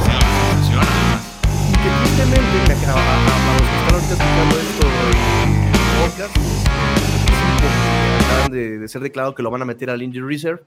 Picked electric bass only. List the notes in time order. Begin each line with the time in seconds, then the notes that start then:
0.21 G1
0.51 G1
0.82 A#1
1.12 muted picked electric bass stroke
1.44 G1
1.75 C#2
2.04 G1
2.35 C2
2.66 G1
2.96 A#1
3.27 C2
3.89 G1
4.19 G1
4.82 A#1
5.13 G1
5.43 G1
5.74 A#1
6.05 muted picked electric bass stroke
6.36 G1
6.66 C#2
6.97 G1
7.28 C2
7.59 A#1
8.20 C#2